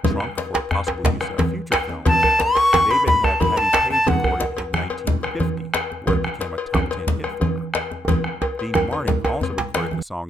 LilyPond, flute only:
\new Staff \with { instrumentName = "Flute" } { \time 12/8 \key a \major \tempo 4. = 120 r1. | a''4 cis'''4. b''8 b''8 a''8 b''8 a''4 a''8 | fis''4 r1 r4 | r1. |
r1. | }